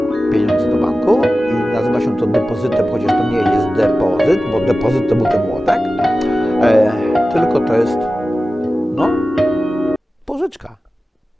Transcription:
Already playing: C4 C#4 D#4 F4 G#4 A#4 C#5
0.09 F#3 B3 D#4 F#4 G#4
0.14 G#4 A#4
0.46 A#3 D#4 F#4 D#5
0.50 B3 G#4 B4
1.23 B4
2.34 C#5
2.72 D#5
3.05 C#4 D#4 F4 A#4 F#5
3.10 F#4 A#4
3.42 C#4 D#4 F#5
3.46 F#4 G4
3.54 G#4
3.82 D#5
4.19 C#5
5.25 F5
5.31 D#5
5.68 F5
5.99 B3 F5
6.03 B3 D#4 F#4 G#4 F#5
6.08 A#4
6.39 B3 D#4 F#4
6.43 G#4 B4
6.64 D#5
7.15 F5
7.38 F#5
8.98 C#4 D#4 F4 A#4
9.02 F#4 A#4
9.35 C#4 D#4 F4 D#5
9.39 F#4 A#4

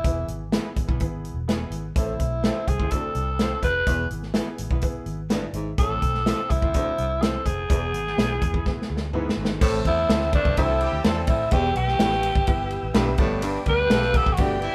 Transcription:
Already playing: E4
0.04 E1 E3 B3 E4 G#4 B4, kick, closed hi-hat
0.28 G#1, closed hi-hat
0.52 B3 E4 G#4 B4, snare, closed hi-hat
0.76 A1, kick, closed hi-hat
0.88 B1 B3 E4 G#4 B4, kick
1.00 G#1 B3 E4 G#4 B4, kick, closed hi-hat
1.25 closed hi-hat
1.34 E1
1.48 B3 E4 G#4 B4, snare, closed hi-hat
1.70 G#1, closed hi-hat
1.96 A1 A2 C4 E4 A4 B4, kick, closed hi-hat
2.03 C5
2.20 B1, kick, closed hi-hat
2.43 C4 E4 A4 C5, snare, closed hi-hat
2.68 C2 G#4, kick, closed hi-hat
2.79 D2 C4 E4 A4 C5, kick
2.91 D2 C4 E4 A4 D5, kick, closed hi-hat
3.03 muted fingered electric bass stroke
3.15 C2, closed hi-hat
3.39 C4 E4 A4 C5, snare, closed hi-hat
3.62 F1 B4, kick, closed hi-hat
3.87 E1 E2 E3 B3 E4 G#4 B4, kick, closed hi-hat
4.11 G#1, closed hi-hat
4.23 snare
4.34 B3 E4 G#4 B4, snare, closed hi-hat
4.58 A1, closed hi-hat
4.71 B1 B3 E4 G#4 B4, kick
4.81 B3 E4 G#4 B4, kick, closed hi-hat
4.95 muted fingered electric bass stroke
5.06 G#1, closed hi-hat
5.30 G2 B3 E4 G#4 B4 D5, snare, closed hi-hat
5.53 G#1 G#2 E5, closed hi-hat
5.78 A1 A2 C4 E4 A4 C5, kick, closed hi-hat
6.02 B1, kick, closed hi-hat
6.15 snare
6.26 C4 E4 A4 C5, snare, closed hi-hat
6.50 C2 E4, kick, closed hi-hat
6.62 D2 C4 E4 A4 C5, kick
6.74 D2 C4 E4 A4 C5, kick, closed hi-hat
6.87 muted fingered electric bass stroke
6.98 C2, closed hi-hat
7.21 C4 E4 A4 C5, snare, closed hi-hat
7.45 F1 G#4, kick, closed hi-hat
7.69 E1 E2 E3 B3 E4 G#4 A4, kick, closed hi-hat
7.77 B4
7.94 G#1, closed hi-hat
8.07 snare
8.17 B1 B3 E4 G#4 B4, snare, closed hi-hat
8.42 E2, kick, closed hi-hat
8.53 B3 E4 G#4 B4, kick
8.65 B3 E4 G#4 B4, kick, snare
8.77 muted fingered electric bass stroke
8.82 snare
8.90 D2
8.97 snare
9.13 G#2 B3 E4 G#4 B4, mid tom
9.29 snare
9.37 G#1 G#2
9.45 snare
9.60 A1 A2 C4 E4 A4 C5 E5 A5 E6, kick, crash
9.85 E2 A3 C4 E4 C5, kick, ride
10.09 D2 E3 A3 C4 E4 A4 C5 E5, snare, ride
10.21 snare
10.32 C3 E3 A3 D4 E4, kick, ride
10.45 C2, kick
10.57 C2 D2 E3 A3 C4 E4 A4 C5 G5, kick, ride
10.80 G3 E4 G4, ride
10.92 D2
11.04 E2 E3 A3 C4 E4 A4 C5 D5, snare, ride
11.27 A2 E4, kick, ride
11.51 E1 E2 E3 B3 E4 F#4 G4 B4 E5 G5 E6, kick, ride
11.59 G4
11.76 B1 G4, ride
11.88 snare
11.99 A1 B3 E4 G4 B4 E5, snare, ride
12.11 snare
12.23 ride
12.35 G1, kick
12.47 G1 B3 E4 G4 B4 E5, kick, ride
12.70 ride
12.83 A1
12.94 B1 G2 B3 E4 G4 B4 E5 D6, snare, ride
13.18 G1 G2 A2 B3 D4 G4 B4 D5 D6, kick, ride
13.42 G2, ride
13.66 D2 G3 B3 D4 B4, kick, ride
13.90 B1 A3 B3 D4 F4 G4 A4 B4 E5, snare, ride
13.96 F5
14.02 snare
14.13 D3 G3 B3 G4 A4, kick, ride
14.26 A1, kick
14.33 F#4
14.37 G1 D2 D3 G3 B3 D4 G4 B4 D5, kick, ride
14.61 E3 C4 E4, ride

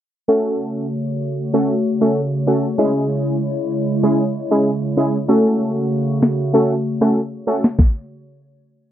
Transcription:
0.28 C#3 A3 C#4 F#4 A4 C#5
1.53 A3 C#4 F#4 A4
2.01 A3 C#4 F#4 A4
2.47 A3 C#4 F#4 A4
2.78 G#3 C#4 E4 G#4
4.03 G#3 C#4 E4 G#4
4.51 G#3 C#4 E4 G#4
4.97 G#3 C#4 E4 G#4
5.28 C#3 A3 C#4 F#4 A4
6.22 snare
6.53 A3 C#4 F#4 A4
7.01 A3 C#4 F#4 A4, cross-stick
7.47 A3 C#4 F#4 A4
7.64 snare
7.79 kick, snare

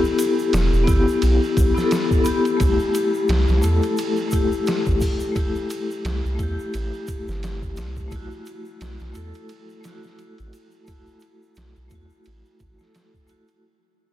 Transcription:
Already playing: B3 E4 G4 A4
0.04 shaker
0.19 ride, shaker
0.39 shaker
0.53 E1, snare, ride, shaker
0.72 E1, shaker
0.83 B3 E4, ride
0.88 G1 G4, kick, shaker
1.08 shaker
1.22 B1, ride, shaker
1.43 shaker
1.57 B1, kick, ride, shaker
1.74 B3 E4 A4, snare, shaker
1.91 snare, ride, shaker
2.11 kick, shaker
2.24 B3 E4 G4, ride, shaker
2.45 ride, shaker
2.57 C2 A3 E4, kick, ride, shaker
2.65 G4
2.79 shaker
2.95 ride, shaker
3.14 shaker
3.28 C2, snare, ride, shaker
3.48 C2, snare, shaker
3.61 E2 A3 E4 A4, ride, shaker
3.82 ride, shaker
3.97 ride, shaker
4.16 shaker
4.28 A3, shaker
4.32 E4 G4, kick, ride
4.52 shaker
4.67 snare, ride, shaker
4.86 A1, kick, shaker
5.01 kick, open hi-hat, shaker
5.20 shaker
5.32 A3
5.36 E4 G4, kick, ride, shaker
5.55 shaker
5.70 ride, shaker
5.91 shaker
6.04 C2, snare, ride, shaker
6.25 C2, shaker
6.35 E2 A3 E4, kick, ride
6.39 G4, shaker
6.59 shaker
6.74 A1, ride, shaker
6.93 shaker
7.07 kick, ride, shaker
7.28 G1, snare, shaker
7.43 snare, ride, shaker
7.62 kick, shaker
7.77 C2, snare, ride, shaker
7.96 kick, shaker
8.08 B1 A3 E4, kick, shaker
8.12 F#4, ride
8.31 shaker
8.46 ride, shaker
8.65 shaker
8.81 B1, snare, ride, shaker
8.99 B1, snare, shaker
9.13 E2 A3 E4, ride, shaker
9.17 A4
9.34 ride, shaker
9.49 ride, shaker
9.69 shaker
9.81 A3 E4, ride, shaker
9.85 F#4, snare
10.03 snare, shaker
10.19 ride, shaker
10.38 A1, ride, shaker
10.53 ride, shaker
10.71 shaker
10.84 A3 E4, kick, ride, shaker
10.92 F#4
11.06 shaker
11.20 ride, shaker
11.42 shaker
11.55 B1, snare, ride, shaker
11.76 B1, shaker
11.88 E2 A3 E4, kick, ride, shaker
11.95 F#4
12.10 shaker
12.24 A1, ride, shaker
12.45 shaker
12.60 A1, kick, ride, shaker
12.78 A3 E4 A4, snare, shaker
12.95 snare, ride, shaker
13.14 kick, shaker
13.27 A3 E4 F#4, ride, shaker
13.48 ride, shaker

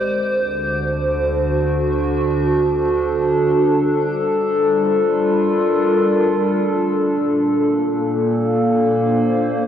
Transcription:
Already playing: C5 D5 D6
0.01 D2 D3
0.26 D4
0.33 F#4
1.60 A4
3.58 G3
4.39 F4
5.16 A#4
7.10 A#2
7.25 A#3
8.69 C5

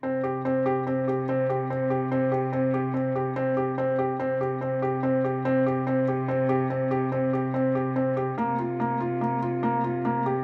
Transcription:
0.03 C3 C4
0.24 G4
0.45 C4
0.66 G4
0.87 C4
1.08 G4
1.29 C4
1.50 G4
1.70 C4
1.90 G4
2.12 C4
2.32 G4
2.53 C4
2.74 G4
2.94 C4
3.15 G4
3.36 C4
3.57 G4
3.78 C4
3.98 G4
4.20 C3 C4
4.41 G4
4.61 C4
4.82 G4
5.03 C4
5.24 G4
5.45 C4
5.66 G4
5.87 C4
6.08 G4
6.28 C4
6.49 G4
6.70 C4
6.91 G4
7.12 C4
7.33 G4
7.54 C4
7.75 G4
7.96 C4
8.17 G4
8.38 C3 A#3
8.59 F4
8.80 A#3
9.00 F4
9.21 A#3
9.42 F4
9.63 A#3
9.84 F4
10.05 A#3
10.26 G4

